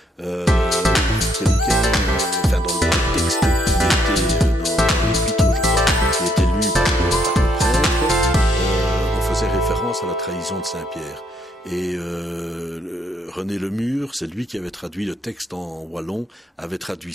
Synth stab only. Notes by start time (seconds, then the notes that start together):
0.47 G4 A4 C5 E5
0.85 G4 A4 C5 E5
1.70 G4 A4 C5 E5
1.84 G4 A4 C5 D5
2.08 G4 A4 C5 E5
2.82 G4 B4 D5 E5
3.42 G4 B4 D5 E5
3.80 G4 B4 D5 E5
4.05 G4 B4 D5 E5
4.79 G4 A4 C5 E5
5.64 G4 A4 C5 E5
5.77 G4 A4 C5 D5
6.02 G4 A4 C5 E5
6.75 F4 A4 C5 D5
7.36 F4 A4 C5 D5
7.61 F4 A4 C5 D5
7.74 F4 A4 C5 D5
8.10 F4 A4 C5 F5
8.34 G4 A4 C5 E5